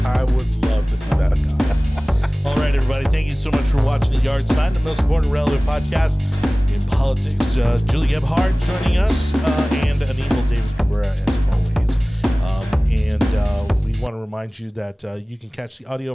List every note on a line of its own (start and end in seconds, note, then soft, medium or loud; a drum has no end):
0.00 1.09 A1 medium
0.00 shaker medium
0.15 kick loud
0.15 closed hi-hat medium
0.15 tambourine medium
0.15 shaker medium
0.28 snare soft
0.28 closed hi-hat medium
0.28 shaker soft
0.39 open hi-hat loud
0.39 tambourine medium
0.52 shaker medium
0.62 kick loud
0.62 snare loud
0.62 closed hi-hat medium
0.62 tambourine medium
0.62 shaker medium
0.76 closed hi-hat soft
0.76 shaker soft
0.88 open hi-hat medium
0.88 tambourine medium
1.00 snare medium
1.00 closed hi-hat soft
1.00 shaker medium
1.12 2.06 D2 medium
1.12 kick loud
1.12 closed hi-hat medium
1.12 tambourine medium
1.12 shaker medium
1.25 closed hi-hat soft
1.25 shaker soft
1.36 open hi-hat loud
1.36 tambourine medium
1.49 closed hi-hat soft
1.49 shaker medium
1.60 kick loud
1.60 snare loud
1.60 closed hi-hat medium
1.60 open hi-hat medium
1.60 shaker medium
1.73 shaker soft
1.84 open hi-hat loud
1.84 tambourine medium
1.97 closed hi-hat soft
1.97 shaker medium
2.08 3.03 G1 medium
2.08 kick loud
2.08 closed hi-hat medium
2.08 tambourine medium
2.08 shaker medium
2.21 closed hi-hat medium
2.21 shaker soft
2.33 open hi-hat loud
2.33 tambourine medium
2.45 snare medium
2.45 shaker medium
2.57 kick loud
2.57 snare loud
2.57 closed hi-hat medium
2.57 tambourine medium
2.57 shaker medium
2.70 shaker soft
2.80 snare medium
2.80 open hi-hat medium
2.80 tambourine medium
2.94 closed hi-hat soft
2.94 shaker medium
3.05 3.76 G1 medium
3.05 kick loud
3.05 closed hi-hat medium
3.05 tambourine medium
3.05 shaker medium
3.18 closed hi-hat soft
3.18 shaker soft
3.29 open hi-hat loud
3.29 tambourine medium
3.42 shaker medium
3.53 kick loud
3.53 snare loud
3.53 closed hi-hat medium
3.53 tambourine medium
3.53 shaker medium
3.67 shaker soft
3.78 4.96 A1 medium
3.78 open hi-hat medium
3.78 tambourine medium
3.91 shaker medium
4.02 kick loud
4.02 closed hi-hat medium
4.02 tambourine medium
4.02 shaker medium
4.15 snare soft
4.15 closed hi-hat medium
4.15 shaker soft
4.26 open hi-hat loud
4.26 tambourine medium
4.39 shaker medium
4.49 kick loud
4.49 snare loud
4.49 closed hi-hat medium
4.49 tambourine medium
4.49 shaker medium
4.63 closed hi-hat soft
4.63 shaker soft
4.74 open hi-hat medium
4.74 tambourine medium
4.87 snare medium
4.87 closed hi-hat medium
4.87 shaker medium
4.98 5.93 D2 medium
4.98 kick loud
4.98 closed hi-hat medium
4.98 tambourine medium
4.98 shaker medium
5.12 closed hi-hat soft
5.12 shaker soft
5.23 open hi-hat loud
5.23 tambourine medium
5.36 closed hi-hat soft
5.36 shaker medium
5.47 kick loud
5.47 snare loud
5.47 closed hi-hat medium
5.47 open hi-hat medium
5.47 shaker medium
5.60 shaker soft
5.71 open hi-hat medium
5.71 tambourine medium
5.84 closed hi-hat soft
5.84 shaker medium
5.95 6.90 G1 medium
5.95 kick loud
5.95 closed hi-hat medium
5.95 tambourine medium
5.95 shaker medium
6.08 closed hi-hat medium
6.08 shaker soft
6.19 open hi-hat loud
6.19 tambourine medium
6.32 snare medium
6.32 shaker medium
6.43 kick loud
6.43 snare loud
6.43 closed hi-hat medium
6.43 tambourine loud
6.43 shaker medium
6.57 shaker soft
6.68 open hi-hat medium
6.68 tambourine medium
6.81 closed hi-hat medium
6.81 shaker medium
6.92 7.63 G1 medium
6.92 kick loud
6.92 closed hi-hat medium
6.92 tambourine medium
6.92 shaker medium
7.05 closed hi-hat soft
7.05 shaker soft
7.16 open hi-hat loud
7.16 tambourine medium
7.29 shaker medium
7.40 kick loud
7.40 snare loud
7.40 closed hi-hat medium
7.40 tambourine medium
7.40 shaker medium
7.54 shaker soft
7.65 8.84 A1 medium
7.65 open hi-hat medium
7.65 tambourine medium
7.78 shaker medium
7.89 kick loud
7.89 closed hi-hat medium
7.89 tambourine medium
7.89 shaker medium
8.02 snare soft
8.02 closed hi-hat medium
8.02 shaker soft
8.13 open hi-hat loud
8.13 tambourine medium
8.26 closed hi-hat soft
8.26 shaker medium
8.37 kick loud
8.37 snare loud
8.37 closed hi-hat medium
8.37 tambourine medium
8.37 shaker medium
8.50 closed hi-hat soft
8.50 shaker soft
8.61 snare medium
8.61 open hi-hat medium
8.61 tambourine medium
8.67 snare medium
8.67 tambourine medium
8.74 snare loud
8.74 closed hi-hat medium
8.74 tambourine medium
8.74 shaker medium
8.80 snare loud
8.80 tambourine medium
8.86 9.80 D2 medium
8.86 kick loud
8.86 closed hi-hat medium
8.86 tambourine medium
8.86 shaker medium
8.99 closed hi-hat soft
8.99 shaker soft
9.10 snare loud
9.10 snare medium
9.10 open hi-hat loud
9.10 open hi-hat medium
9.23 closed hi-hat soft
9.23 shaker medium
9.34 snare medium
9.34 closed hi-hat medium
9.34 tambourine medium
9.34 shaker medium
9.47 snare loud
9.47 snare medium
9.47 closed hi-hat soft
9.47 open hi-hat medium
9.47 shaker soft
9.58 snare medium
9.58 snare loud
9.58 open hi-hat medium
9.58 tambourine medium
9.71 snare loud
9.71 snare medium
9.71 closed hi-hat soft
9.71 tambourine medium
9.71 shaker medium
9.83 10.77 G1 medium
9.83 kick loud
9.83 closed hi-hat medium
9.83 crash medium
9.83 tambourine medium
9.83 shaker medium
9.96 closed hi-hat medium
9.96 shaker soft
10.06 open hi-hat loud
10.06 tambourine medium
10.20 snare medium
10.20 shaker medium
10.30 kick loud
10.30 snare loud
10.30 closed hi-hat medium
10.30 tambourine medium
10.30 shaker medium
10.44 shaker soft
10.55 snare medium
10.55 open hi-hat medium
10.55 tambourine medium
10.68 closed hi-hat medium
10.68 shaker medium
10.79 11.50 G1 medium
10.79 kick loud
10.79 closed hi-hat medium
10.79 tambourine medium
10.79 shaker medium
10.92 closed hi-hat soft
10.92 shaker soft
11.03 open hi-hat loud
11.03 tambourine medium
11.17 shaker medium
11.27 kick loud
11.27 snare loud
11.27 closed hi-hat medium
11.27 tambourine medium
11.27 shaker medium
11.41 shaker soft
11.52 12.71 A1 medium
11.52 open hi-hat loud
11.52 tambourine medium
11.65 shaker medium
11.76 kick loud
11.76 closed hi-hat medium
11.76 tambourine medium
11.76 shaker medium
11.89 snare soft
11.89 closed hi-hat medium
11.89 shaker soft
12.00 open hi-hat loud
12.00 tambourine medium
12.13 shaker medium
12.24 kick loud
12.24 snare loud
12.24 closed hi-hat medium
12.24 tambourine medium
12.24 shaker medium
12.38 closed hi-hat soft
12.38 shaker soft
12.49 open hi-hat medium
12.49 tambourine medium
12.61 snare medium
12.61 closed hi-hat medium
12.61 shaker medium
12.72 13.67 D2 medium
12.72 kick loud
12.72 closed hi-hat medium
12.72 tambourine loud
12.72 shaker medium
12.86 closed hi-hat soft
12.86 shaker soft
12.97 open hi-hat loud
12.97 tambourine medium
13.10 closed hi-hat soft
13.10 shaker medium
13.21 kick loud
13.21 snare loud
13.21 closed hi-hat medium
13.21 open hi-hat medium
13.21 shaker medium
13.34 shaker soft
13.45 open hi-hat loud
13.45 tambourine medium
13.58 closed hi-hat soft
13.58 shaker medium
13.70 14.07 G1 medium
13.70 kick loud
13.70 closed hi-hat medium
13.70 tambourine medium
13.70 shaker medium
13.83 closed hi-hat medium
13.83 shaker soft
13.94 open hi-hat loud
13.94 tambourine medium